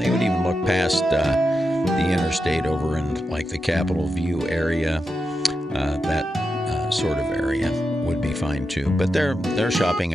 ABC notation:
X:1
M:4/4
L:1/8
Q:1/4=96
K:Bm
V:1 name="Twelve-string acoustic guitar"
F3 E E2 G F- | F6 D2 | F3 G F2 E2 | D2 z4 F ^G |]
V:2 name="Nylon-string guitar"
F,2 [EF^A]2 C,2 [F,EA]2 | B,,2 [B,DF]2 F,,2 [B,DF]2 | D,2 [DEf]2 A,,2 [DEF]2 | B,,2 [A,B,D]2 F,,2 [A,B,D]2 |]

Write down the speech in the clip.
they would even look past uh, the interstate over in like the Capitol View area, uh, that uh, sort of area would be fine too. But they're they're shopping